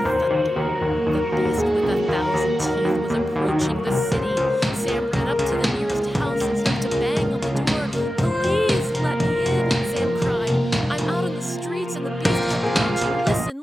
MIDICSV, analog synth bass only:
0, 0, Header, 1, 2, 480
1, 0, Start_track
1, 0, Key_signature, -5, "minor"
1, 0, Tempo, 508475
1, 47, Time_signature, 4, 2, 24, 8
1, 12743, End_track
2, 0, Start_track
2, 0, Title_t, "Analog synth bass"
2, 0, Program_c, 0, 38
2, 48, Note_on_c, 0, 39, 105
2, 157, Note_off_c, 0, 39, 0
2, 289, Note_on_c, 0, 39, 99
2, 397, Note_off_c, 0, 39, 0
2, 528, Note_on_c, 0, 39, 103
2, 636, Note_off_c, 0, 39, 0
2, 768, Note_on_c, 0, 39, 89
2, 876, Note_off_c, 0, 39, 0
2, 1008, Note_on_c, 0, 39, 91
2, 1116, Note_off_c, 0, 39, 0
2, 1247, Note_on_c, 0, 39, 96
2, 1356, Note_off_c, 0, 39, 0
2, 1368, Note_on_c, 0, 39, 91
2, 1476, Note_off_c, 0, 39, 0
2, 1488, Note_on_c, 0, 39, 99
2, 1596, Note_off_c, 0, 39, 0
2, 1727, Note_on_c, 0, 37, 96
2, 1836, Note_off_c, 0, 37, 0
2, 1967, Note_on_c, 0, 39, 111
2, 2076, Note_off_c, 0, 39, 0
2, 2207, Note_on_c, 0, 39, 100
2, 2316, Note_off_c, 0, 39, 0
2, 2447, Note_on_c, 0, 39, 105
2, 2556, Note_off_c, 0, 39, 0
2, 2688, Note_on_c, 0, 39, 99
2, 2796, Note_off_c, 0, 39, 0
2, 2927, Note_on_c, 0, 39, 98
2, 3036, Note_off_c, 0, 39, 0
2, 3167, Note_on_c, 0, 39, 93
2, 3276, Note_off_c, 0, 39, 0
2, 3287, Note_on_c, 0, 39, 92
2, 3396, Note_off_c, 0, 39, 0
2, 3407, Note_on_c, 0, 39, 100
2, 3516, Note_off_c, 0, 39, 0
2, 3645, Note_on_c, 0, 36, 90
2, 3755, Note_off_c, 0, 36, 0
2, 3886, Note_on_c, 0, 37, 105
2, 3995, Note_off_c, 0, 37, 0
2, 4126, Note_on_c, 0, 37, 100
2, 4235, Note_off_c, 0, 37, 0
2, 4368, Note_on_c, 0, 37, 104
2, 4476, Note_off_c, 0, 37, 0
2, 4606, Note_on_c, 0, 37, 99
2, 4715, Note_off_c, 0, 37, 0
2, 4846, Note_on_c, 0, 37, 104
2, 4955, Note_off_c, 0, 37, 0
2, 5085, Note_on_c, 0, 37, 101
2, 5195, Note_off_c, 0, 37, 0
2, 5206, Note_on_c, 0, 37, 98
2, 5315, Note_off_c, 0, 37, 0
2, 5327, Note_on_c, 0, 37, 103
2, 5436, Note_off_c, 0, 37, 0
2, 5568, Note_on_c, 0, 36, 96
2, 5676, Note_off_c, 0, 36, 0
2, 5805, Note_on_c, 0, 37, 105
2, 5915, Note_off_c, 0, 37, 0
2, 6048, Note_on_c, 0, 37, 101
2, 6156, Note_off_c, 0, 37, 0
2, 6287, Note_on_c, 0, 37, 101
2, 6396, Note_off_c, 0, 37, 0
2, 6526, Note_on_c, 0, 37, 93
2, 6635, Note_off_c, 0, 37, 0
2, 6766, Note_on_c, 0, 37, 96
2, 6875, Note_off_c, 0, 37, 0
2, 7005, Note_on_c, 0, 37, 97
2, 7115, Note_off_c, 0, 37, 0
2, 7125, Note_on_c, 0, 37, 95
2, 7235, Note_off_c, 0, 37, 0
2, 7246, Note_on_c, 0, 37, 106
2, 7355, Note_off_c, 0, 37, 0
2, 7485, Note_on_c, 0, 30, 86
2, 7595, Note_off_c, 0, 30, 0
2, 7726, Note_on_c, 0, 29, 107
2, 7835, Note_off_c, 0, 29, 0
2, 7967, Note_on_c, 0, 29, 91
2, 8076, Note_off_c, 0, 29, 0
2, 8207, Note_on_c, 0, 29, 109
2, 8316, Note_off_c, 0, 29, 0
2, 8444, Note_on_c, 0, 29, 97
2, 8555, Note_off_c, 0, 29, 0
2, 8686, Note_on_c, 0, 29, 107
2, 8795, Note_off_c, 0, 29, 0
2, 8925, Note_on_c, 0, 29, 100
2, 9035, Note_off_c, 0, 29, 0
2, 9044, Note_on_c, 0, 29, 95
2, 9155, Note_off_c, 0, 29, 0
2, 9167, Note_on_c, 0, 29, 101
2, 9276, Note_off_c, 0, 29, 0
2, 9404, Note_on_c, 0, 30, 93
2, 9514, Note_off_c, 0, 30, 0
2, 9646, Note_on_c, 0, 29, 111
2, 9755, Note_off_c, 0, 29, 0
2, 9886, Note_on_c, 0, 29, 96
2, 9995, Note_off_c, 0, 29, 0
2, 10127, Note_on_c, 0, 29, 102
2, 10236, Note_off_c, 0, 29, 0
2, 10367, Note_on_c, 0, 29, 96
2, 10476, Note_off_c, 0, 29, 0
2, 11566, Note_on_c, 0, 34, 111
2, 11675, Note_off_c, 0, 34, 0
2, 11806, Note_on_c, 0, 34, 106
2, 11916, Note_off_c, 0, 34, 0
2, 12047, Note_on_c, 0, 34, 109
2, 12156, Note_off_c, 0, 34, 0
2, 12286, Note_on_c, 0, 34, 93
2, 12395, Note_off_c, 0, 34, 0
2, 12526, Note_on_c, 0, 34, 98
2, 12635, Note_off_c, 0, 34, 0
2, 12743, End_track
0, 0, End_of_file